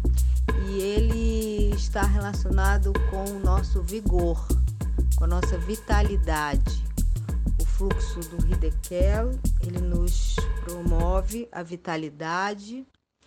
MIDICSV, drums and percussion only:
0, 0, Header, 1, 2, 480
1, 0, Start_track
1, 0, Tempo, 618557
1, 1337, Time_signature, 4, 2, 24, 8
1, 8857, End_track
2, 0, Start_track
2, 0, Title_t, "Drums"
2, 41, Note_on_c, 9, 69, 22
2, 118, Note_off_c, 9, 69, 0
2, 138, Note_on_c, 9, 46, 81
2, 141, Note_on_c, 9, 69, 72
2, 215, Note_off_c, 9, 46, 0
2, 219, Note_off_c, 9, 69, 0
2, 279, Note_on_c, 9, 69, 30
2, 357, Note_off_c, 9, 69, 0
2, 376, Note_on_c, 9, 36, 96
2, 380, Note_on_c, 9, 37, 80
2, 380, Note_on_c, 9, 45, 74
2, 384, Note_on_c, 9, 69, 44
2, 453, Note_off_c, 9, 36, 0
2, 458, Note_off_c, 9, 37, 0
2, 458, Note_off_c, 9, 45, 0
2, 461, Note_off_c, 9, 69, 0
2, 521, Note_on_c, 9, 69, 22
2, 599, Note_off_c, 9, 69, 0
2, 618, Note_on_c, 9, 46, 79
2, 621, Note_on_c, 9, 69, 75
2, 695, Note_off_c, 9, 46, 0
2, 699, Note_off_c, 9, 69, 0
2, 759, Note_on_c, 9, 69, 32
2, 837, Note_off_c, 9, 69, 0
2, 856, Note_on_c, 9, 36, 99
2, 863, Note_on_c, 9, 69, 43
2, 933, Note_off_c, 9, 36, 0
2, 940, Note_off_c, 9, 69, 0
2, 1000, Note_on_c, 9, 69, 22
2, 1078, Note_off_c, 9, 69, 0
2, 1096, Note_on_c, 9, 46, 78
2, 1100, Note_on_c, 9, 69, 74
2, 1174, Note_off_c, 9, 46, 0
2, 1178, Note_off_c, 9, 69, 0
2, 1240, Note_on_c, 9, 69, 30
2, 1317, Note_off_c, 9, 69, 0
2, 1335, Note_on_c, 9, 36, 98
2, 1339, Note_on_c, 9, 69, 44
2, 1412, Note_off_c, 9, 36, 0
2, 1416, Note_off_c, 9, 69, 0
2, 1475, Note_on_c, 9, 69, 22
2, 1552, Note_off_c, 9, 69, 0
2, 1573, Note_on_c, 9, 46, 79
2, 1576, Note_on_c, 9, 69, 80
2, 1650, Note_off_c, 9, 46, 0
2, 1654, Note_off_c, 9, 69, 0
2, 1712, Note_on_c, 9, 45, 76
2, 1716, Note_on_c, 9, 69, 36
2, 1790, Note_off_c, 9, 45, 0
2, 1793, Note_off_c, 9, 69, 0
2, 1814, Note_on_c, 9, 36, 97
2, 1819, Note_on_c, 9, 69, 43
2, 1891, Note_off_c, 9, 36, 0
2, 1897, Note_off_c, 9, 69, 0
2, 1955, Note_on_c, 9, 69, 23
2, 2032, Note_off_c, 9, 69, 0
2, 2053, Note_on_c, 9, 46, 77
2, 2056, Note_on_c, 9, 69, 78
2, 2130, Note_off_c, 9, 46, 0
2, 2134, Note_off_c, 9, 69, 0
2, 2193, Note_on_c, 9, 69, 34
2, 2270, Note_off_c, 9, 69, 0
2, 2291, Note_on_c, 9, 37, 80
2, 2292, Note_on_c, 9, 36, 97
2, 2295, Note_on_c, 9, 69, 46
2, 2369, Note_off_c, 9, 37, 0
2, 2370, Note_off_c, 9, 36, 0
2, 2372, Note_off_c, 9, 69, 0
2, 2430, Note_on_c, 9, 69, 22
2, 2508, Note_off_c, 9, 69, 0
2, 2531, Note_on_c, 9, 46, 85
2, 2535, Note_on_c, 9, 69, 82
2, 2609, Note_off_c, 9, 46, 0
2, 2612, Note_off_c, 9, 69, 0
2, 2672, Note_on_c, 9, 45, 53
2, 2675, Note_on_c, 9, 69, 33
2, 2749, Note_off_c, 9, 45, 0
2, 2753, Note_off_c, 9, 69, 0
2, 2772, Note_on_c, 9, 36, 111
2, 2776, Note_on_c, 9, 69, 43
2, 2850, Note_off_c, 9, 36, 0
2, 2854, Note_off_c, 9, 69, 0
2, 2913, Note_on_c, 9, 69, 22
2, 2991, Note_off_c, 9, 69, 0
2, 3013, Note_on_c, 9, 46, 82
2, 3016, Note_on_c, 9, 69, 75
2, 3090, Note_off_c, 9, 46, 0
2, 3094, Note_off_c, 9, 69, 0
2, 3152, Note_on_c, 9, 69, 30
2, 3229, Note_off_c, 9, 69, 0
2, 3252, Note_on_c, 9, 36, 102
2, 3254, Note_on_c, 9, 69, 43
2, 3330, Note_off_c, 9, 36, 0
2, 3331, Note_off_c, 9, 69, 0
2, 3390, Note_on_c, 9, 69, 21
2, 3468, Note_off_c, 9, 69, 0
2, 3489, Note_on_c, 9, 46, 80
2, 3493, Note_on_c, 9, 69, 74
2, 3567, Note_off_c, 9, 46, 0
2, 3570, Note_off_c, 9, 69, 0
2, 3627, Note_on_c, 9, 45, 79
2, 3631, Note_on_c, 9, 69, 35
2, 3705, Note_off_c, 9, 45, 0
2, 3708, Note_off_c, 9, 69, 0
2, 3732, Note_on_c, 9, 36, 92
2, 3734, Note_on_c, 9, 69, 47
2, 3810, Note_off_c, 9, 36, 0
2, 3812, Note_off_c, 9, 69, 0
2, 3873, Note_on_c, 9, 69, 23
2, 3951, Note_off_c, 9, 69, 0
2, 3970, Note_on_c, 9, 46, 75
2, 3974, Note_on_c, 9, 69, 72
2, 4048, Note_off_c, 9, 46, 0
2, 4052, Note_off_c, 9, 69, 0
2, 4115, Note_on_c, 9, 69, 33
2, 4192, Note_off_c, 9, 69, 0
2, 4213, Note_on_c, 9, 36, 103
2, 4214, Note_on_c, 9, 37, 73
2, 4214, Note_on_c, 9, 45, 73
2, 4218, Note_on_c, 9, 69, 44
2, 4291, Note_off_c, 9, 36, 0
2, 4292, Note_off_c, 9, 37, 0
2, 4292, Note_off_c, 9, 45, 0
2, 4295, Note_off_c, 9, 69, 0
2, 4354, Note_on_c, 9, 69, 22
2, 4432, Note_off_c, 9, 69, 0
2, 4454, Note_on_c, 9, 46, 82
2, 4457, Note_on_c, 9, 69, 77
2, 4531, Note_off_c, 9, 46, 0
2, 4535, Note_off_c, 9, 69, 0
2, 4595, Note_on_c, 9, 69, 32
2, 4673, Note_off_c, 9, 69, 0
2, 4694, Note_on_c, 9, 36, 112
2, 4699, Note_on_c, 9, 69, 42
2, 4771, Note_off_c, 9, 36, 0
2, 4776, Note_off_c, 9, 69, 0
2, 4835, Note_on_c, 9, 69, 23
2, 4913, Note_off_c, 9, 69, 0
2, 4932, Note_on_c, 9, 46, 80
2, 4936, Note_on_c, 9, 69, 71
2, 5010, Note_off_c, 9, 46, 0
2, 5014, Note_off_c, 9, 69, 0
2, 5077, Note_on_c, 9, 69, 30
2, 5155, Note_off_c, 9, 69, 0
2, 5174, Note_on_c, 9, 36, 90
2, 5181, Note_on_c, 9, 69, 40
2, 5252, Note_off_c, 9, 36, 0
2, 5258, Note_off_c, 9, 69, 0
2, 5319, Note_on_c, 9, 69, 21
2, 5396, Note_off_c, 9, 69, 0
2, 5413, Note_on_c, 9, 46, 76
2, 5417, Note_on_c, 9, 69, 72
2, 5491, Note_off_c, 9, 46, 0
2, 5495, Note_off_c, 9, 69, 0
2, 5555, Note_on_c, 9, 45, 85
2, 5558, Note_on_c, 9, 69, 34
2, 5632, Note_off_c, 9, 45, 0
2, 5636, Note_off_c, 9, 69, 0
2, 5655, Note_on_c, 9, 36, 96
2, 5659, Note_on_c, 9, 69, 41
2, 5732, Note_off_c, 9, 36, 0
2, 5736, Note_off_c, 9, 69, 0
2, 5798, Note_on_c, 9, 69, 21
2, 5875, Note_off_c, 9, 69, 0
2, 5895, Note_on_c, 9, 46, 81
2, 5899, Note_on_c, 9, 69, 71
2, 5973, Note_off_c, 9, 46, 0
2, 5977, Note_off_c, 9, 69, 0
2, 6039, Note_on_c, 9, 69, 32
2, 6116, Note_off_c, 9, 69, 0
2, 6134, Note_on_c, 9, 36, 96
2, 6136, Note_on_c, 9, 37, 71
2, 6140, Note_on_c, 9, 69, 42
2, 6212, Note_off_c, 9, 36, 0
2, 6214, Note_off_c, 9, 37, 0
2, 6217, Note_off_c, 9, 69, 0
2, 6277, Note_on_c, 9, 69, 22
2, 6354, Note_off_c, 9, 69, 0
2, 6378, Note_on_c, 9, 46, 81
2, 6381, Note_on_c, 9, 69, 75
2, 6455, Note_off_c, 9, 46, 0
2, 6459, Note_off_c, 9, 69, 0
2, 6514, Note_on_c, 9, 45, 58
2, 6517, Note_on_c, 9, 69, 33
2, 6591, Note_off_c, 9, 45, 0
2, 6595, Note_off_c, 9, 69, 0
2, 6614, Note_on_c, 9, 36, 102
2, 6624, Note_on_c, 9, 69, 42
2, 6691, Note_off_c, 9, 36, 0
2, 6701, Note_off_c, 9, 69, 0
2, 6760, Note_on_c, 9, 69, 21
2, 6837, Note_off_c, 9, 69, 0
2, 6857, Note_on_c, 9, 46, 82
2, 6861, Note_on_c, 9, 69, 73
2, 6935, Note_off_c, 9, 46, 0
2, 6938, Note_off_c, 9, 69, 0
2, 6998, Note_on_c, 9, 69, 31
2, 7075, Note_off_c, 9, 69, 0
2, 7094, Note_on_c, 9, 36, 90
2, 7097, Note_on_c, 9, 69, 39
2, 7171, Note_off_c, 9, 36, 0
2, 7175, Note_off_c, 9, 69, 0
2, 7236, Note_on_c, 9, 69, 19
2, 7313, Note_off_c, 9, 69, 0
2, 7335, Note_on_c, 9, 46, 82
2, 7339, Note_on_c, 9, 69, 68
2, 7413, Note_off_c, 9, 46, 0
2, 7416, Note_off_c, 9, 69, 0
2, 7473, Note_on_c, 9, 45, 85
2, 7477, Note_on_c, 9, 69, 33
2, 7551, Note_off_c, 9, 45, 0
2, 7554, Note_off_c, 9, 69, 0
2, 7574, Note_on_c, 9, 36, 87
2, 7581, Note_on_c, 9, 69, 42
2, 7652, Note_off_c, 9, 36, 0
2, 7659, Note_off_c, 9, 69, 0
2, 7716, Note_on_c, 9, 69, 21
2, 7794, Note_off_c, 9, 69, 0
2, 7817, Note_on_c, 9, 46, 79
2, 7820, Note_on_c, 9, 69, 73
2, 7894, Note_off_c, 9, 46, 0
2, 7898, Note_off_c, 9, 69, 0
2, 7959, Note_on_c, 9, 69, 29
2, 8036, Note_off_c, 9, 69, 0
2, 8054, Note_on_c, 9, 36, 96
2, 8055, Note_on_c, 9, 37, 71
2, 8055, Note_on_c, 9, 45, 79
2, 8059, Note_on_c, 9, 69, 43
2, 8132, Note_off_c, 9, 36, 0
2, 8133, Note_off_c, 9, 37, 0
2, 8133, Note_off_c, 9, 45, 0
2, 8136, Note_off_c, 9, 69, 0
2, 8196, Note_on_c, 9, 69, 21
2, 8273, Note_off_c, 9, 69, 0
2, 8294, Note_on_c, 9, 46, 80
2, 8298, Note_on_c, 9, 69, 72
2, 8371, Note_off_c, 9, 46, 0
2, 8375, Note_off_c, 9, 69, 0
2, 8434, Note_on_c, 9, 69, 30
2, 8511, Note_off_c, 9, 69, 0
2, 8534, Note_on_c, 9, 36, 103
2, 8539, Note_on_c, 9, 69, 41
2, 8612, Note_off_c, 9, 36, 0
2, 8617, Note_off_c, 9, 69, 0
2, 8673, Note_on_c, 9, 69, 21
2, 8751, Note_off_c, 9, 69, 0
2, 8772, Note_on_c, 9, 46, 84
2, 8776, Note_on_c, 9, 69, 68
2, 8850, Note_off_c, 9, 46, 0
2, 8853, Note_off_c, 9, 69, 0
2, 8857, End_track
0, 0, End_of_file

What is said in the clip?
e ele está relacionado com o nosso vigor, com a nossa vitalidade. O fluxo do Hidekel ele nos promove a vitalidade,